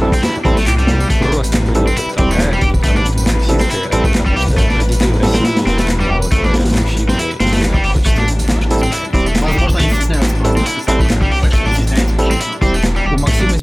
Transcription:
Already playing: A1 C3 G3 D4
0.01 G3 C4 E4 A4
0.12 C4, kick, closed hi-hat, tambourine
0.23 E4, snare, closed hi-hat, tambourine
0.35 tambourine
0.45 A1 G3 C4 E4 A4, kick, closed hi-hat
0.57 A3, snare, tambourine
0.66 C2 G4, clap, closed hi-hat, tambourine
0.78 G3, closed hi-hat, tambourine
0.87 snare, closed hi-hat
1.00 snare, tambourine
1.10 A1 A3 B4, kick, closed hi-hat, tambourine
1.21 D4, snare, tambourine
1.32 closed hi-hat
1.44 closed hi-hat, tambourine
1.52 snare, clap, closed hi-hat, tambourine
1.65 snare, tambourine
1.75 G3 C4 E4 A4, closed hi-hat
1.87 C4, tambourine
1.97 E4, closed hi-hat, tambourine
2.09 tambourine
2.18 E1 G3 C4 E4 G4, kick, closed hi-hat
2.31 A3, tambourine
2.38 snare, clap, closed hi-hat, tambourine
2.53 G3, tambourine
2.61 E1 G4, kick, closed hi-hat
2.74 kick, tambourine
2.83 A1 A3, kick, closed hi-hat, tambourine
2.95 D4, snare, tambourine
3.06 closed hi-hat
3.18 tambourine
3.26 snare, clap, closed hi-hat, tambourine
3.39 tambourine
3.49 G3 C4 E4 A4, closed hi-hat
3.60 C4, snare, tambourine
3.70 E4, closed hi-hat, tambourine
3.83 tambourine
3.92 A1 G3 C4 E4 A4, closed hi-hat
4.04 A3, kick, tambourine
4.14 snare, clap, closed hi-hat, tambourine
4.26 G1 G3, kick, tambourine
4.36 C2 G4, open hi-hat
4.48 kick, tambourine
4.57 A1 A3, kick, closed hi-hat, tambourine
4.70 D4, snare, tambourine
4.80 closed hi-hat
4.92 closed hi-hat, tambourine
5.01 snare, clap, closed hi-hat, tambourine
5.13 snare, tambourine
5.23 G3 C4 E4 A4, snare, closed hi-hat
5.34 C4, snare, closed hi-hat, tambourine
5.44 E4, snare, closed hi-hat, tambourine
5.57 snare, closed hi-hat, tambourine
5.66 E1 C4, snare, closed hi-hat
5.78 A3, snare, closed hi-hat, tambourine
5.88 snare, clap, closed hi-hat, tambourine
6.00 G3, tambourine
6.10 E1 G4
6.22 tambourine
6.31 A1 A3, kick, closed hi-hat, tambourine
6.44 D4, snare, tambourine
6.54 snare, closed hi-hat
6.59 snare, closed hi-hat
6.65 snare, closed hi-hat, tambourine
6.70 snare, closed hi-hat
6.75 snare, clap, closed hi-hat, tambourine
6.87 tambourine
6.97 closed hi-hat
7.08 C4, snare, tambourine
7.19 E4, closed hi-hat, tambourine
7.31 tambourine
7.40 G1 C4, snare, closed hi-hat
7.47 snare, closed hi-hat
7.52 A3, snare, closed hi-hat, tambourine
7.57 snare, closed hi-hat
7.62 snare, clap, closed hi-hat, tambourine
7.74 G3, kick, tambourine
7.84 G1 G4, open hi-hat
7.96 kick, tambourine
8.06 A1 A3 D4, kick, closed hi-hat, tambourine
8.18 D4, snare, tambourine
8.28 closed hi-hat
8.39 closed hi-hat, tambourine
8.49 snare, clap, closed hi-hat, tambourine
8.61 snare, tambourine
8.70 G3 C4 E4 A4, closed hi-hat
8.83 C4, tambourine
8.92 E4, closed hi-hat, tambourine
9.05 tambourine
9.13 E1 G3 C4 E4 G4, kick, closed hi-hat
9.26 A3, tambourine
9.35 snare, clap, closed hi-hat, tambourine
9.48 G3, tambourine
9.58 E1 G4, kick, closed hi-hat
9.69 kick, tambourine
9.79 A1 A3, kick, closed hi-hat, tambourine
9.91 D4, snare, tambourine
10.01 closed hi-hat
10.13 tambourine
10.22 snare, clap, closed hi-hat, tambourine
10.35 tambourine
10.45 G3 C4 E4 A4, closed hi-hat
10.57 C4, snare, tambourine
10.66 E4, closed hi-hat, tambourine
10.79 tambourine
10.88 A1 G3 C4 E4 A4, closed hi-hat
11.00 A3, kick, tambourine
11.10 snare, clap, closed hi-hat, tambourine
11.21 G1 G3, kick, tambourine
11.31 C2 G4, open hi-hat
11.43 kick, tambourine
11.53 A1 A3, kick, closed hi-hat, tambourine
11.66 D4, snare, tambourine
11.75 closed hi-hat
11.87 closed hi-hat, tambourine
11.97 snare, clap, closed hi-hat, tambourine
12.09 snare, tambourine
12.19 G3 C4 E4 A4, closed hi-hat
12.31 C4, tambourine
12.40 E4, closed hi-hat, tambourine
12.52 tambourine
12.62 E1 G3 C4 E4 G4, kick, closed hi-hat
12.74 A3, tambourine
12.83 snare, clap, closed hi-hat
12.96 G3, tambourine
13.06 E1 G4
13.18 tambourine
13.27 A1 A3, kick, closed hi-hat, tambourine
13.39 D4, snare, tambourine
13.49 closed hi-hat

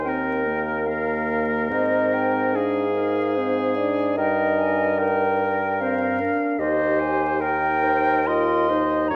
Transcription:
Already playing: D#2
0.02 C4 A#4 G5
0.08 A#4
0.45 A#3
0.86 A#3 A#4 F5
1.70 G#2 C4 C5 D#5
2.13 G5
2.54 D4 G#4 F5
2.94 D#4 A#4
3.36 C4 C5
3.76 D4 D5
4.17 G2 D#4 A#4 D#5 G5
4.59 G#5
4.98 A#4 G5
5.79 C4 C5 F5
6.20 D4 A#4
6.59 D#2 D#4 G4 C5 D#5
6.99 G#5
7.40 A#4 G5
7.84 C5
8.26 F4 A#4 D#5 C6
8.70 D#4 C5
9.08 F#2 C#5 A#5

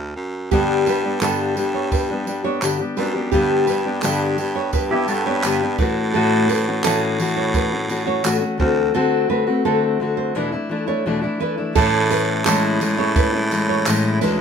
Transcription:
Already playing: D2
0.16 F#2
0.51 G2 D3 G3 B3 D4 G4, kick, tambourine
0.86 G3 B3 D4 G4 B4, tambourine
1.03 G3 B3 D4 G4
1.21 G2 D3 G3 B3 D4 G4 A4, clap, tambourine
1.56 G3 B3 D4 G4, tambourine
1.74 C#5
1.92 B4, kick, tambourine
2.10 G3 B3 D4 G4
2.27 G3 B3 D4 G4, tambourine
2.44 G3 B3 D4 G4 C#5
2.61 G2 D3 G3 B3 D4 G4, clap, tambourine
2.80 G3 B3 D4 G4
2.97 F#2 G3 B3 D4 G4 B4, tambourine
3.14 G3 B3 D4 G4
3.32 G2 D3 G3 B3 D4 G4, kick, tambourine
3.67 G3 B3 D4 G4 B4, tambourine
3.85 G3 B3 D4 G4
4.02 G2 D3 G3 B3 D4 G4 A4, clap, tambourine
4.38 G3 B3 D4 G4, tambourine
4.55 C#5
4.73 G2 B4, kick, tambourine
4.91 G3 B3 D4 E4 G4
5.08 G3 B3 D4 F#4 G4 A4, tambourine
5.25 G3 B3 D4 G4 B4 C#5
5.43 G2 D3 G3 B3 D4 G4, clap, tambourine
5.61 G3 B3 D4 G4
5.78 A2 E3 A3 C#4 F#4 B4, kick, tambourine
6.14 A2 E3 A3 C#4 F#4 A4
6.49 E3 A3 C#4 B4, tambourine
6.67 A3 C#4 F#4
6.84 A2 E3 A3 C#4 F#4 A4, clap, tambourine
7.19 E3 A3 C#4 F#4, tambourine
7.37 C#5
7.54 B4, kick, tambourine
7.71 A3 C#4 F#4
7.88 E3 A3 C#4 F#4, tambourine
8.05 A3 C#4 F#4 C#5
8.23 A2 E3 A3 C#4 F#4, clap, tambourine
8.39 A3 C#4 F#4
8.58 D2 D3 A3 C4 F#4 C5, kick
8.94 D3 A3 C4 F#4 A4
9.29 D3 A3 C4 F#4 B4
9.47 A3 C4 F#4
9.65 D3 A3 C4 F#4 A4
10.00 D3 A3 C4 F#4
10.17 C5
10.35 E2 B2 E3 A3 D4 E4 B4
10.52 E3 A3 D4 E4
10.69 E3 A3 D4 E4
10.87 E3 A3 D4 E4 C#5
11.06 E2 B2 E3 A3 D4 E4
11.21 E3 A3 D4 E4
11.40 E3 A3 D4 E4 B4
11.57 E3 A3 D4 E4
11.75 A2 E3 C#4 E4 A4, kick, crash, tambourine
12.11 B4, tambourine
12.45 A2 E3 G#3 C#4 E4 A4, clap, tambourine
12.80 E3 G#3 C#4 E4, tambourine
12.97 G#3 C#4 E4 C#5
13.16 B4, kick, tambourine
13.32 G#3 C#4 E4
13.51 E3 G#3 C#4 E4, tambourine
13.69 C#5
13.86 A2 E3 G#3 C#4 E4, clap, tambourine
14.21 D2 E3 G#3 C#4 E4 B4, tambourine

